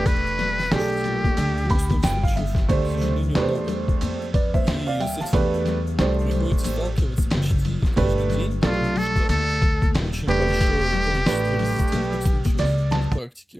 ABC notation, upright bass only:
X:1
M:4/4
L:1/16
Q:"Swing 16ths" 1/4=91
K:Ephr
V:1 name="Upright bass" clef=bass
E,,,4 B,,,3 z D,,4 G,,,4 | D,,4 E,,4 F,,4 _E,,3 z | E,,4 C,,3 z A,,,4 ^F,,,3 z | G,,,4 B,,,3 z D,,4 _E,,,2 =E,,,2- |
E,,,4 A,,,3 z B,,,4 ^C,,3 z |]